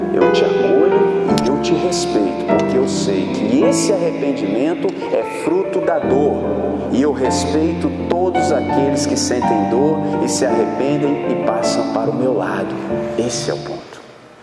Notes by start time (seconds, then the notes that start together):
Already playing: D2 F3 G3 F4 C#5
0.21 F3 F4 G#4 B4
0.25 G4
0.59 B3
0.92 F3 A#4
1.28 D2 D4 F4 A4
1.68 F3
2.10 A3 D4
2.48 G1 E4 G4 A#4 E5
2.90 E3 D4
3.27 A#3 C4 E4
3.58 A1 E3 A3 C#5
3.62 C#4 E4 A4
5.02 A#4
5.22 A4
5.44 A#4
5.64 D5
5.83 C#5
6.02 E1 E2 G4 A#4 D5
6.43 G3 E4 G4 C5
6.85 A#3 C4
7.23 F2 D4 C5 F5 A5
7.62 F3 C4
7.98 A3 C4 F4
8.35 F#1 D4 C5 D5 F#5
8.69 D3 D5 F#5 A5
9.06 A3 C4
9.42 G1 D4 F5 G5 A#5
9.79 D3
10.13 F3 D4 A#4
10.49 A1 D4 F4 A4
10.87 D3
11.05 A#4
11.24 F3 A3 C5
11.43 D5
11.62 A1 C#4 A4 C#5 E5
12.05 C#3 D4
12.46 G3 A3 E4
12.89 D2 F4 A4 D5
13.33 D3
13.77 E3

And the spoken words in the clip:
eu te acolho e eu te respeito, porque eu sei que esse arrependimento é fruto da dor. E eu respeito todos aqueles que sentem dor e se arrependem e passam para o meu lado. Esse é o ponto.